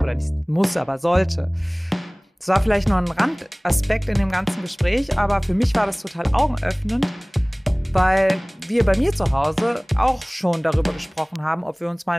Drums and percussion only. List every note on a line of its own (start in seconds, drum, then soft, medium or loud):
0.64 snare loud
1.92 snare loud
2.56 kick loud
2.56 closed hi-hat medium
2.74 closed hi-hat soft
2.86 kick medium
2.86 closed hi-hat medium
3.07 closed hi-hat medium
3.19 snare loud
3.19 closed hi-hat medium
3.38 closed hi-hat soft
3.52 closed hi-hat medium
3.70 kick medium
3.70 closed hi-hat medium
3.83 closed hi-hat medium
4.02 closed hi-hat soft
4.15 kick medium
4.15 closed hi-hat medium
4.34 closed hi-hat medium
4.47 snare loud
4.47 closed hi-hat medium
4.66 closed hi-hat soft
4.79 kick medium
4.79 closed hi-hat medium
4.97 closed hi-hat medium
5.11 closed hi-hat medium
5.30 closed hi-hat soft
5.43 closed hi-hat medium
5.62 kick medium
5.62 closed hi-hat medium
5.75 snare loud
5.75 closed hi-hat medium
5.93 closed hi-hat soft
6.07 closed hi-hat medium
6.25 kick medium
6.25 closed hi-hat medium
6.39 closed hi-hat medium
6.57 closed hi-hat soft
6.71 closed hi-hat medium
6.89 closed hi-hat medium
7.03 snare loud
7.03 closed hi-hat medium
7.21 closed hi-hat soft
7.34 kick medium
7.34 closed hi-hat medium
7.53 closed hi-hat medium
7.66 kick loud
7.66 closed hi-hat loud
7.85 closed hi-hat soft
7.97 kick medium
7.97 closed hi-hat medium
8.17 closed hi-hat medium
8.30 snare loud
8.30 closed hi-hat medium
8.49 closed hi-hat soft
8.62 closed hi-hat medium
8.80 kick medium
8.80 closed hi-hat medium
8.94 closed hi-hat medium
9.12 closed hi-hat soft
9.26 kick medium
9.26 closed hi-hat medium
9.44 closed hi-hat medium
9.58 snare loud
9.58 closed hi-hat medium
9.76 closed hi-hat soft
9.89 kick medium
9.89 closed hi-hat medium
10.08 closed hi-hat medium
10.21 closed hi-hat medium
10.53 closed hi-hat medium
10.72 kick medium
10.72 closed hi-hat medium
10.85 snare loud
10.85 closed hi-hat medium
11.04 closed hi-hat soft
11.18 closed hi-hat medium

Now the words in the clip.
Oder nicht muss, aber sollte. Das war vielleicht nur ein Randaspekt in dem ganzen Gespräch, aber für mich war das total augenöffnend, weil wir bei mir zu Hause auch schon darüber gesprochen haben, ob wir uns mal